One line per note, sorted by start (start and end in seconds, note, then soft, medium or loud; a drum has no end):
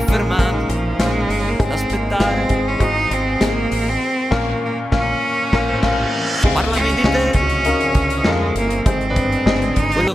0.00 1.61 A#2 medium
0.00 0.07 A#3 medium
0.00 0.07 C#4 medium
0.00 1.57 C#4 medium
0.00 0.08 F4 medium
0.00 0.08 A#4 medium
0.00 1.55 A#4 medium
0.00 1.57 F5 medium
0.00 1.55 A#5 medium
0.07 0.33 A#1 medium
0.07 0.71 G#3 medium
0.07 0.29 A#3 medium
0.07 0.29 C#4 medium
0.07 0.30 F4 medium
0.07 0.29 A#4 medium
0.07 kick medium
0.07 closed hi-hat medium
0.38 0.63 A#1 medium
0.38 0.81 A#3 medium
0.38 0.81 C#4 medium
0.38 0.81 F4 medium
0.38 0.81 A#4 medium
0.38 kick medium
0.38 closed hi-hat medium
0.69 0.94 A#1 medium
0.69 1.02 F3 medium
0.69 closed hi-hat medium
0.99 1.24 A#1 medium
0.99 1.49 G#3 loud
0.99 1.42 A#3 medium
0.99 1.42 C#4 medium
0.99 1.42 F4 medium
0.99 1.42 C5 medium
0.99 snare loud
0.99 closed hi-hat medium
1.28 1.54 G1 medium
1.28 open hi-hat medium
1.48 1.61 A#3 medium
1.59 1.84 G#1 loud
1.59 2.46 G#2 medium
1.59 2.03 G#3 medium
1.59 2.03 C4 medium
1.59 1.94 C4 medium
1.59 2.03 D#4 medium
1.59 3.99 G#4 medium
1.59 2.03 G#4 loud
1.59 3.99 C5 medium
1.59 3.99 D#5 medium
1.59 3.99 C6 medium
1.59 kick loud
1.59 closed hi-hat medium
1.90 2.15 G#1 medium
1.90 2.21 A#3 medium
1.90 closed hi-hat medium
2.20 2.45 G#1 medium
2.20 2.41 G#3 medium
2.20 2.41 C4 medium
2.20 2.70 C4 loud
2.20 2.41 D#4 medium
2.20 2.42 F4 medium
2.20 snare loud
2.20 closed hi-hat medium
2.49 2.75 G#1 medium
2.49 2.72 G#3 medium
2.49 2.71 C4 medium
2.49 2.72 D#4 medium
2.49 2.72 G#4 medium
2.49 kick medium
2.49 closed hi-hat medium
2.68 2.84 C#4 medium
2.79 3.05 G#1 loud
2.79 3.23 G#3 medium
2.79 3.23 C4 medium
2.79 3.23 D#4 medium
2.79 3.15 D#4 loud
2.79 3.24 F#4 medium
2.79 kick medium
2.79 closed hi-hat medium
3.11 3.36 G#1 loud
3.11 3.45 C4 medium
3.11 closed hi-hat medium
3.41 3.66 G#1 medium
3.41 3.84 G#3 medium
3.41 3.91 A#3 loud
3.41 3.84 C4 medium
3.41 3.84 D#4 medium
3.41 3.84 G#4 medium
3.41 snare loud
3.41 closed hi-hat medium
3.72 3.96 A1 medium
3.72 open hi-hat medium
3.89 4.37 C4 loud
4.02 6.42 A#4 medium
4.02 6.42 F5 medium
4.02 6.42 C#6 medium
4.31 4.52 A#1 loud
4.31 4.52 A#2 loud
4.31 4.52 A#3 loud
4.31 4.52 C#4 loud
4.31 4.52 F4 loud
4.31 4.52 A#4 loud
4.31 kick loud
4.31 snare loud
4.31 crash medium
4.35 4.64 A#3 loud
4.65 4.78 A#3 medium
4.92 5.13 A#1 loud
4.92 5.13 A#3 medium
4.92 5.13 C#4 medium
4.92 6.11 C#4 loud
4.92 5.13 F4 medium
4.92 kick loud
4.92 snare loud
5.23 reverse cymbal medium
5.53 5.74 A#1 loud
5.53 5.74 A#3 loud
5.53 5.74 C#4 loud
5.53 5.74 F4 loud
5.53 5.74 A#4 medium
5.53 kick loud
5.53 snare loud
5.83 6.04 A#1 medium
5.83 6.04 A#3 medium
5.83 6.04 C#4 medium
5.83 6.04 F4 loud
5.83 6.04 A#4 medium
5.83 kick medium
5.83 snare loud
5.83 crash medium
6.43 6.94 C#2 loud
6.43 7.31 C#3 medium
6.43 6.87 G#3 medium
6.43 6.59 C4 medium
6.43 6.87 D#4 medium
6.43 6.87 F4 medium
6.43 8.84 G#4 medium
6.43 6.87 G#4 medium
6.43 8.84 D#5 medium
6.43 8.84 F5 medium
6.43 8.84 C#6 medium
6.43 kick loud
6.43 crash loud
6.43 impact medium
6.59 closed hi-hat soft
6.73 7.31 C#4 medium
6.73 closed hi-hat medium
6.89 closed hi-hat soft
7.04 7.29 C#2 medium
7.04 7.48 C#4 medium
7.04 7.48 D#4 medium
7.04 7.48 F4 medium
7.04 7.48 G#4 medium
7.04 snare loud
7.19 closed hi-hat soft
7.33 7.72 C#2 loud
7.33 8.28 C#4 medium
7.33 kick medium
7.33 closed hi-hat medium
7.49 closed hi-hat soft
7.65 8.08 C#4 medium
7.65 8.09 D#4 medium
7.65 8.09 F4 medium
7.65 8.09 A#4 medium
7.65 closed hi-hat medium
7.80 closed hi-hat soft
7.95 8.20 C#2 medium
7.95 kick medium
7.95 closed hi-hat medium
8.10 closed hi-hat soft
8.24 8.50 F2 medium
8.24 8.56 G#3 medium
8.24 8.69 C#4 medium
8.24 8.69 D#4 medium
8.24 8.69 F4 medium
8.24 8.69 A#4 medium
8.24 snare loud
8.55 8.80 G1 medium
8.55 8.85 A#3 loud
8.55 closed hi-hat medium
8.70 closed hi-hat soft
8.86 9.36 G#1 loud
8.86 9.73 G#2 medium
8.86 9.29 C4 medium
8.86 9.80 C4 medium
8.86 9.29 D#4 medium
8.86 9.29 G#4 medium
8.86 9.29 C5 medium
8.86 10.08 C5 medium
8.86 10.08 D#5 medium
8.86 10.08 G#5 medium
8.86 10.08 D#6 medium
8.86 kick loud
8.86 closed hi-hat medium
9.01 closed hi-hat soft
9.16 kick medium
9.16 closed hi-hat medium
9.32 closed hi-hat soft
9.46 9.71 G#1 medium
9.46 9.90 C4 medium
9.46 9.89 D#4 medium
9.46 9.90 G#4 medium
9.46 9.90 D#5 medium
9.46 snare loud
9.62 closed hi-hat soft
9.76 10.08 G#1 medium
9.76 10.08 D#4 loud
9.76 kick medium
9.76 closed hi-hat medium
9.92 closed hi-hat soft